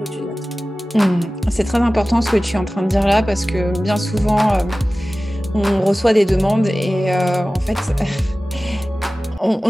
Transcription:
Already playing: D3 C#4 F#4 A4
0.06 closed hi-hat
0.37 closed hi-hat
0.44 closed hi-hat
0.51 closed hi-hat
0.58 closed hi-hat
0.79 closed hi-hat
0.91 closed hi-hat
1.01 clap, closed hi-hat
1.22 closed hi-hat
1.43 C#2 E3 G#4 B4, kick, closed hi-hat
1.75 closed hi-hat
2.06 closed hi-hat
2.27 clap, closed hi-hat
2.48 closed hi-hat
2.91 C#2, kick, closed hi-hat
3.02 closed hi-hat
3.12 closed hi-hat
3.44 closed hi-hat
3.75 G#2, closed hi-hat
3.96 closed hi-hat
4.17 C#3, kick, closed hi-hat
4.29 closed hi-hat
4.38 clap, closed hi-hat
4.44 closed hi-hat
4.50 B1, kick, closed hi-hat
4.55 closed hi-hat
4.60 closed hi-hat
4.71 clap
4.81 C#2 F#3 A4 C#5 D5, kick, closed hi-hat
5.13 closed hi-hat
5.44 closed hi-hat
5.65 clap, closed hi-hat
5.76 E3
5.86 closed hi-hat
5.92 C#2
6.29 C#3, kick, closed hi-hat
6.40 closed hi-hat
6.50 closed hi-hat
6.82 closed hi-hat
7.13 closed hi-hat
7.20 closed hi-hat
7.27 closed hi-hat
7.34 closed hi-hat
7.55 E2, kick, closed hi-hat
7.67 closed hi-hat
7.77 G#2, clap, closed hi-hat
7.88 C#3, kick
7.98 closed hi-hat
8.19 C#2 E3 B3 G#4, kick, closed hi-hat
8.51 closed hi-hat
8.82 closed hi-hat
9.03 clap, closed hi-hat
9.24 closed hi-hat

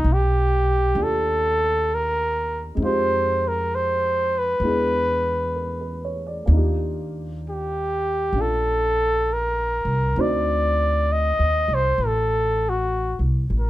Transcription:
Already playing: A#3 C4 D#4 G4 D5
0.04 B1
0.13 G4
0.95 D#2 D4 F4 G4
1.03 A4
1.94 A#4
2.75 F2 G#3 C4
2.80 D#4 F4
2.85 G4 C5
3.48 A#4
3.75 C5
4.38 B4
4.60 E2 G#3 B3
4.64 D4 E4 G#4
5.56 A#4
5.81 B4
6.04 C#5
6.27 D5
6.46 D#2 A#3 D4
6.52 D#4 F4
6.57 G4
7.50 G4
8.33 A#1 D4
8.38 F4 A4
9.33 A#4
9.85 C2
10.16 D2 C4 D4 D#4 F#4 C5
10.21 D5
11.12 D#5
11.39 D#2
11.68 C2
11.74 C5
11.98 A1
12.06 A4
12.69 F#4
13.19 C2
13.50 A1
13.60 A#4

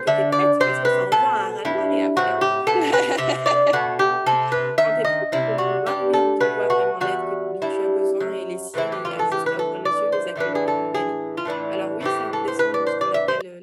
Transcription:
Already playing: C4
0.07 D3 E5
0.32 D5
0.60 C3 C4 C5
0.85 B4
1.12 B2 A4
1.65 G2 E4
2.17 A2 C4 F#4
2.41 G4
2.67 B2 A4
2.93 B4
3.18 C3 E5
3.46 D5
3.73 B2 A3 F#4
3.99 G4
4.26 C3 A4
4.52 B4
4.78 D#3 E5
5.05 D#5
5.32 C3 G3 E4
5.58 F#4
5.87 G2 G4
6.13 A4
6.41 B2 A3 B4
6.70 F#4
7.01 E2 G3 F#4
7.62 G2 E4
8.20 F#2
8.74 A2 E3 C4
8.78 E4
8.92 G4
9.05 F4
9.19 A4
9.32 G4
9.46 B4
9.59 A4
9.85 D5
10.12 C5
10.36 A2 E3 D4
10.40 B4
10.55 G#4
10.68 A4
10.94 G#4
11.37 F4
11.45 A2 E3 D4
11.50 E4
12.01 A2 E3 C4
12.05 G4
12.33 A4
12.48 C5
12.59 B4
12.74 D5
12.87 C5
13.01 D5
13.14 E5
13.28 C5

